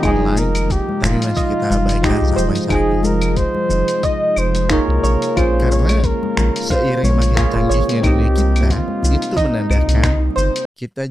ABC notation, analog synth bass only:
X:1
M:4/4
L:1/16
Q:"Swing 16ths" 1/4=90
K:Fm
V:1 name="Analog synth bass" clef=bass
F,,,4- F,,, z F,,, z3 F,,,3 C,, E,,, z | F,,,4- F,,, z F,,, z3 F,,,3 C,, B,,, z | B,,,4- B,,, z B,,, z3 B,,,3 F,,, A,,, z | C,,4- C,, z C,, z3 C,, C,,3 G,,, z |]